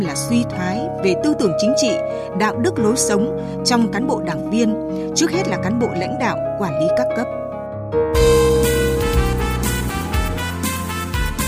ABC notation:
X:1
M:3/4
L:1/16
Q:1/4=70
K:C#dor
V:1 name="Harp"
c2 f2 e2 d2 c4 | A12 | c2 f2 e2 d2 c4 | A12 |]
V:2 name="Harp"
[C,,G,G] G,, G, A, E G E G E A, G, G,, | C,, C, F, A, D F D F D A, F, C, | C,, G,, G, B, E G E G E B, G, G,, | D,, A,, G, C ^E G E G E C G, A,, |]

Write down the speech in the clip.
là suy thoái về tư tưởng chính trị, đạo đức lối sống trong cán bộ đảng viên, trước hết là cán bộ lãnh đạo, quản lý các cấp.